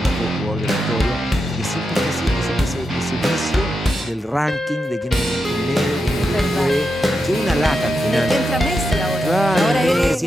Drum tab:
CC |x---x---x---x---|x---x---x-------|x---------------|----------------|
HH |----------------|----------------|--o-o-o-o-o-o-o-|o-o-o-o-o-o-o-o-|
SD |----o-------o---|----o-----------|----o--o----o---|---oo-------o---|
BD |o-----o-o-----o-|o-----o-o-------|o-----ooo------o|o-----ooo------o|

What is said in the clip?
mejor jugador de la historia, porque siempre está ese, ese, ese vicio del ranking, de quién es primero, quién es, Es después, verdad. y que es una lata al En final. el que entra Messi ahora. Claro, ahora y él, es- Messi,